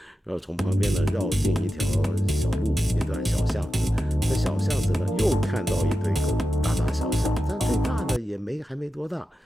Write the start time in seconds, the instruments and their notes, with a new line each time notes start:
0.58 fingered electric bass G2, clean electric guitar F3 A#3 D4 A4, analog polysynth A#3 D4 F4 A4, kick, closed hi-hat
0.72 closed hi-hat
0.83 fingered electric bass G1, open hi-hat
0.96 fingered electric bass G1, closed hi-hat
1.07 fingered electric bass G2, clean electric guitar F3 A#3 D4 A4, kick, closed hi-hat
1.20 analog polysynth A#3 D4 F4 A#4, closed hi-hat
1.31 fingered electric bass G1, clean electric guitar F3 A#3 D4 A4, open hi-hat
1.44 fingered electric bass G1, analog polysynth A#3 D4 F4 A4, clean electric guitar A#3 D4 A4, closed hi-hat
1.56 fingered electric bass G2, kick, closed hi-hat
1.68 clean electric guitar A#3 D4 A4, muted fingered electric bass stroke, closed hi-hat
1.79 fingered electric bass G1, clean electric guitar F3 A#3 D4 A4, analog polysynth A#3 D4 F4 A4, open hi-hat
1.93 fingered electric bass G1, closed hi-hat
2.04 fingered electric bass G2, clean electric guitar F3 A#3 D4, kick, closed hi-hat
2.17 closed hi-hat
2.28 fingered electric bass D2, clean electric guitar F#3 C4 D#4 A4, analog polysynth C4 D#4 F#4 A4, open hi-hat
2.41 fingered electric bass A1, clean electric guitar C4 D#4 A4, closed hi-hat
2.52 clean electric guitar F#3 C4 D#4 A4, analog polysynth C4 D#4 A4, kick, closed hi-hat
2.66 closed hi-hat
2.77 fingered electric bass A1, open hi-hat
2.90 fingered electric bass A1, closed hi-hat
3.01 fingered electric bass D2, clean electric guitar F#3 C4 D#4 A4, kick, closed hi-hat
3.14 analog polysynth C4 D#4 F#4 C5, closed hi-hat
3.25 fingered electric bass A1, clean electric guitar F#3 C4 D#4 A4, open hi-hat
3.38 fingered electric bass A1, analog polysynth C4 D#4 F#4 A4, clean electric guitar C4 D#4 A4, closed hi-hat
3.49 fingered electric bass D2, kick, closed hi-hat
3.62 clean electric guitar C4 D#4 A4, muted fingered electric bass stroke, closed hi-hat
3.73 fingered electric bass A1, clean electric guitar F#3 C4 D#4 A4, analog polysynth C4 D#4 F#4 A4, open hi-hat
3.86 fingered electric bass A1, clean electric guitar C4 D#4 A4, closed hi-hat
3.97 clean electric guitar F#3 C4 D#4 A4, kick, closed hi-hat
4.11 closed hi-hat
4.21 fingered electric bass A1, clean electric guitar F#3 C4 D#4 A4, analog polysynth C4 D#4 F#4 A4, open hi-hat
4.34 fingered electric bass A1, clean electric guitar C4 D#4 A4, closed hi-hat
4.45 fingered electric bass G2, clean electric guitar F3 A#3 D4 A4, analog polysynth A#3 D4 F4 A4, kick, closed hi-hat
4.59 closed hi-hat
4.70 fingered electric bass G1, open hi-hat
4.83 fingered electric bass G1, closed hi-hat
4.94 fingered electric bass G2, clean electric guitar F3 A#3 D4 A4, kick, closed hi-hat
5.07 analog polysynth A#3 D4 F4 A#4, closed hi-hat
5.18 fingered electric bass G1, clean electric guitar F3 A#3 D4 A4, open hi-hat
5.31 fingered electric bass G1, analog polysynth A#3 D4 F4 A4, clean electric guitar A#3 D4 A4, closed hi-hat
5.43 fingered electric bass G2, kick, closed hi-hat
5.55 clean electric guitar A#3 D4 A4, muted fingered electric bass stroke, closed hi-hat
5.66 fingered electric bass G1, clean electric guitar F3 A#3 D4 A4, analog polysynth A#3 D4 F4 A4, open hi-hat
5.80 fingered electric bass G1, closed hi-hat
5.91 fingered electric bass G2, clean electric guitar F3 A#3 D4 A4, kick, closed hi-hat
6.04 closed hi-hat
6.15 fingered electric bass D2, clean electric guitar F#3 C4 D#4 A4, analog polysynth C4 D#4 F#4 A4, open hi-hat
6.28 fingered electric bass A1, clean electric guitar C4 D#4 A4, closed hi-hat
6.39 fingered electric bass D2, clean electric guitar F#3 C4 D#4 A4, analog polysynth C4 D#4 A4, kick, closed hi-hat
6.53 closed hi-hat
6.64 fingered electric bass A1, open hi-hat
6.77 fingered electric bass A1, closed hi-hat
6.88 fingered electric bass D2, clean electric guitar F#3 C4 D#4 A4, kick, closed hi-hat
7.00 analog polysynth C4 D#4 F#4 C5, closed hi-hat
7.12 fingered electric bass A1, clean electric guitar F#3 C4 D#4 A4, open hi-hat
7.25 analog polysynth C4 D#4 F#4 A4, clean electric guitar C4 D#4 A4, closed hi-hat
7.36 fingered electric bass D2, kick, closed hi-hat
7.49 clean electric guitar C4 D#4 A4, muted fingered electric bass stroke, closed hi-hat
7.60 fingered electric bass A1, clean electric guitar F#3 C4 D#4 A4, analog polysynth C4 D#4 F#4 A4, open hi-hat
7.73 fingered electric bass A1, clean electric guitar C4 D#4 A4, closed hi-hat
7.84 fingered electric bass D2, clean electric guitar F#3 C4 D#4 A4, kick, closed hi-hat
7.98 closed hi-hat
8.08 fingered electric bass A1, clean electric guitar F#3 C4 D#4 A4, analog polysynth C4 D#4 F#4 A4, open hi-hat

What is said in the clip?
然后从旁边呢绕进一条小路，一段小巷子。这小巷子呢又看到一堆狗，大大小小，但最大的也没还没多大，